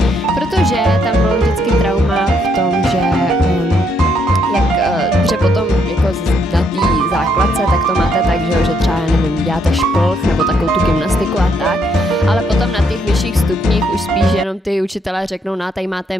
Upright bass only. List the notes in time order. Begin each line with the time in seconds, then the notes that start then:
0.00 A#1
0.15 muted upright bass stroke
0.28 F2
0.44 D2
0.56 F2
0.73 muted upright bass stroke
0.85 G2
1.02 muted upright bass stroke
1.13 A#1
1.30 muted upright bass stroke
1.41 D2
1.58 muted upright bass stroke
1.70 A#1
1.86 muted upright bass stroke
1.98 D2
2.27 D#2
2.55 A#2
2.71 G2
2.84 A#2
2.99 muted upright bass stroke
3.11 C3
3.29 muted upright bass stroke
3.39 D#2
3.58 muted upright bass stroke
3.71 F#2
3.87 muted upright bass stroke
3.99 D#2
4.16 muted upright bass stroke
4.28 F#2
4.44 muted upright bass stroke
4.57 A#1
4.73 muted upright bass stroke
4.85 F2
5.01 D2
5.13 F2
5.30 muted upright bass stroke
5.41 G2
5.58 muted upright bass stroke
5.69 A#1
5.85 muted upright bass stroke
5.97 D2
6.13 muted upright bass stroke
6.26 A#1
6.42 muted upright bass stroke
6.53 D#2
6.82 F1
6.98 muted upright bass stroke
7.10 C2
7.26 A1
7.37 C2
7.55 muted upright bass stroke
7.67 D2
7.83 muted upright bass stroke
7.96 F1
8.12 muted upright bass stroke
8.24 A1
8.41 muted upright bass stroke
8.52 F1
8.69 muted upright bass stroke
8.80 A1
8.97 muted upright bass stroke
9.08 A#1
9.25 muted upright bass stroke
9.37 F2
9.53 F2
9.65 D#2
9.82 muted upright bass stroke
9.94 G2
10.11 muted upright bass stroke
10.23 F1
10.40 muted upright bass stroke
10.51 A1
10.68 muted upright bass stroke
10.79 F1
10.97 muted upright bass stroke
11.09 A1
11.26 muted upright bass stroke
11.37 A#1
11.65 F2
11.81 D2
11.94 F2
12.10 muted upright bass stroke
12.21 G2
12.38 muted upright bass stroke
12.50 A#1
12.67 muted upright bass stroke
12.78 D2
12.95 muted upright bass stroke
13.07 A#1
13.23 muted upright bass stroke
13.35 D2
13.52 muted upright bass stroke
13.64 A#1
13.93 F2
14.09 D2
14.21 F2
14.38 muted upright bass stroke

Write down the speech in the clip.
protože tam bylo vždycky trauma v tom, že um, jak, že potom jako na té základce, tak to máte tak, že, jo, že třeba, já nevím, děláte šplch nebo takovou tu gymnastiku a tak, ale potom na těch vyšších stupních už spíš jenom ty učitelé řeknou, no tady máte